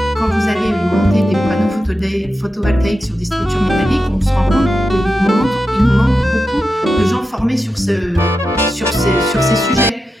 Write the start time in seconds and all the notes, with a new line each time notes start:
Already playing: D2 B4
0.15 A4
0.26 E2
0.31 G4
0.55 F#4
0.65 F2
0.71 F4
0.91 F3 G3 A3 B3 D4
1.05 G2
1.11 D4
1.34 C4
1.44 F#2 E3 F#3 A3 C4 D4
1.70 muted upright bass stroke
1.84 D2
2.24 C2
2.49 muted upright bass stroke
2.63 B1 E3 F#3 A3 C4 E4
2.89 muted upright bass stroke
3.03 A1
3.31 E4
3.42 F#1 F#4
3.67 E3 F#3 A3 C4 D4 G4
3.81 E1
3.86 F#4
4.10 A3
4.21 F#1
4.26 C4
4.46 F3 G3 A3 B3 D4
4.51 E4
4.60 G1
4.66 F4
4.90 F#4
4.99 A1
5.05 G4
5.24 F3 G3 A3 B3 D4, muted upright bass stroke
5.29 A4
5.40 B1 B4
5.67 A4
5.79 C2
5.85 A#4
6.07 B4
6.20 D2
6.24 C5
6.47 B4
6.57 E2
6.62 A4
6.82 E3 F#3 A3 C4 D4 F#4
6.96 F#2
7.22 muted upright bass stroke
7.38 A2
7.77 G2
8.02 muted upright bass stroke
8.15 F2 F3 B3 D4 F4 A4 D5
8.37 C#5
8.43 F3 B3 D4 F4 A4 D5
8.55 D2 D3 F3 A3 F4 B4 D5 A5
8.81 D3 F3 A3 F4 B4
8.85 D5 A5
8.92 B1 B3 D4 F4 E5
8.97 D4 A4 B4 F5
9.20 muted upright bass stroke
9.33 C2 G3 D4 E4 G4 A#4 D#5 E5
9.37 A#3
9.59 muted upright bass stroke
9.73 G1 A#3 E4 G4 A#4 D5 G5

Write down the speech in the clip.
quand vous allez monter des panneaux photovoltaïques sur des structures métalliques, on se rend compte qu'il nous, manque beaucoup de gens formés sur, ce, sur, ces, sujets.